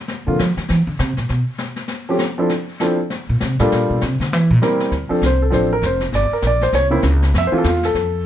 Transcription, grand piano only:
0.27 0.37 D3 medium
0.27 0.37 F3 soft
0.27 0.38 A3 soft
0.27 0.38 A#3 soft
0.27 0.38 F4 medium
2.09 2.19 F3 medium
2.09 2.19 A3 medium
2.09 2.20 C4 medium
2.09 2.19 C#4 medium
2.09 2.20 G4 medium
2.38 2.49 F3 medium
2.38 2.49 C4 medium
2.38 2.49 D4 medium
2.38 2.49 E4 medium
2.38 2.50 A4 medium
2.81 2.97 F3 medium
2.81 2.97 C4 medium
2.81 2.98 D4 medium
2.81 2.98 E4 medium
2.81 2.98 A4 medium
3.60 3.99 G3 medium
3.60 3.99 A#3 medium
3.60 4.00 D4 medium
3.60 4.00 F4 medium
3.60 4.00 A4 medium
4.62 4.92 G3 medium
4.62 4.92 A#3 medium
4.62 4.92 C4 medium
4.62 4.93 E4 medium
4.62 4.93 A#4 medium
5.09 5.21 F3 medium
5.09 5.21 C4 medium
5.09 5.21 D4 medium
5.09 5.21 A4 medium
5.26 5.42 C5 medium
5.42 5.51 A4 medium
5.50 5.68 F3 medium
5.50 5.69 C4 medium
5.50 5.69 D4 medium
5.50 5.69 A4 medium
5.50 5.71 C5 medium
5.73 5.83 A#4 medium
5.85 6.02 C5 medium
6.15 6.32 D5 medium
6.33 6.44 A#4 medium
6.47 6.63 D5 medium
6.63 6.74 C5 medium
6.75 6.86 C#5 medium
6.91 7.02 C#3 medium
6.91 7.02 A#3 medium
6.91 7.02 C4 medium
6.91 7.03 E4 medium
7.38 7.46 E5 medium
7.47 7.56 C5 medium
7.52 7.63 E3 medium
7.52 7.63 A3 medium
7.52 7.63 C4 medium
7.52 7.64 F4 medium
7.58 7.66 A4 medium
7.67 7.84 F4 medium
7.85 8.23 A4 medium

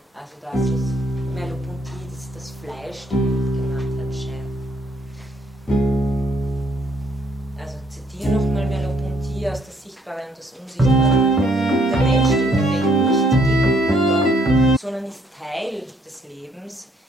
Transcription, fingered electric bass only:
0.54 3.08 C2 soft
3.12 5.65 C2 soft
5.68 8.20 C#2 medium
8.23 9.54 C#2 medium
10.81 11.15 C2 medium
11.37 11.72 G2 medium
11.95 12.30 C2 medium
12.52 13.00 G2 medium
13.32 13.66 C2 medium
13.88 14.23 G2 medium
14.46 14.77 C2 medium

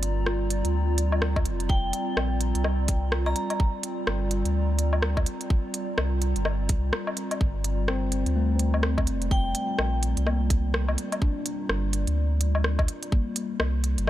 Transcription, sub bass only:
0.00 0.63 G1 medium
0.65 1.47 D2 medium
1.46 1.92 F1 medium
2.17 2.53 A#1 loud
2.55 3.35 C2 medium
4.07 4.44 G1 loud
4.45 5.25 D2 medium
5.98 6.34 C2 loud
6.36 6.71 G1 medium
6.69 6.92 C2 loud
7.41 8.25 G1 medium
8.26 9.09 D2 medium
9.07 9.54 F1 loud
9.79 10.15 A#1 medium
10.17 10.97 C2 medium
11.69 12.06 G1 loud
12.07 12.87 D2 medium
13.60 13.96 C2 loud
13.98 14.09 G1 medium

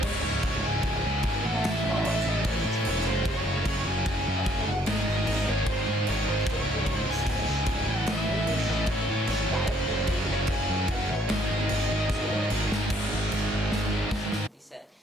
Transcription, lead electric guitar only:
0.04 0.61 C#5 medium
0.64 0.82 G#5 loud
0.83 1.46 G#5 loud
1.45 1.66 F#5 medium
1.68 2.28 E5 loud
2.29 2.48 D#5 medium
2.47 2.84 C#5 loud
2.88 3.06 C#5 loud
3.07 3.27 C5 loud
3.28 3.89 C#5 loud
3.88 4.07 G#5 loud
4.08 4.69 G#5 loud
4.68 4.73 F#5 medium
4.90 5.44 D#5 medium
5.49 5.69 C#5 medium
5.70 6.08 C5 medium
6.09 6.29 C#5 loud
6.30 6.47 C5 medium
6.52 6.95 C#5 medium
6.95 7.12 C5 medium
7.10 7.28 G#5 medium
7.30 7.85 G#5 loud
7.89 8.09 F#5 loud
8.11 8.55 E5 medium
8.55 8.70 D#5 medium
8.70 8.90 D#5 medium
8.91 9.29 C#5 loud
9.31 9.51 C#5 medium
9.53 10.08 C5 medium
10.33 10.50 C#5 medium
10.52 10.88 G#5 loud
10.91 11.11 F#5 loud
11.12 11.30 C#5 medium
11.33 12.48 D#5 medium

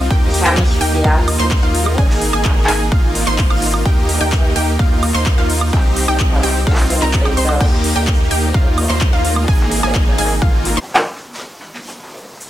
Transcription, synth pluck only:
0.11 0.43 G5 loud
0.46 0.78 G5 loud
0.81 0.96 G5 loud
1.04 1.37 F5 medium
1.39 1.60 C6 loud
1.63 1.95 F5 medium
1.98 2.30 G#5 loud
2.33 2.66 G#5 loud
2.68 2.84 G#5 loud
2.92 3.24 F5 medium
3.27 3.48 C6 loud
3.50 3.83 F5 medium
3.85 4.18 G5 loud
4.21 4.53 G5 loud
4.56 4.71 G5 loud
4.79 5.12 F5 medium
5.14 5.35 C6 loud
5.38 5.70 F5 medium
5.73 6.05 G5 loud
6.08 6.41 G5 loud
6.43 6.59 G5 loud
6.67 6.99 F5 medium
7.02 7.23 A#5 medium
7.25 7.34 G5 medium
7.37 7.52 C6 loud
7.61 7.93 G5 loud
7.96 8.28 G5 loud
8.31 8.46 G5 loud
8.54 8.87 F5 medium
8.89 9.10 C6 loud
9.13 9.45 F5 medium
9.48 9.80 G#5 loud
9.83 10.16 G#5 loud
10.18 10.34 G#5 loud
10.42 10.74 F5 medium
10.77 10.81 C6 loud

